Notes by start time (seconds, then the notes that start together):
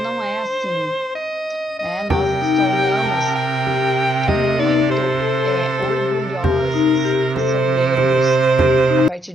Already playing: C5
1.15 D#5
1.79 D#5
2.10 C3 G4 A#4 G5, frame drum
2.42 D#4
2.73 G4
3.04 A5, frame drum
3.36 G5
3.66 G4, frame drum
4.28 G4 D#5, frame drum
4.59 D#4 A4 D5
4.90 G4 C5
5.20 A4
5.82 G4, frame drum
6.43 C3 G4 A#4, frame drum
6.74 D#4
7.05 G4
7.35 A4 C5, frame drum
7.97 G4, frame drum
8.59 G4, frame drum
8.90 D#4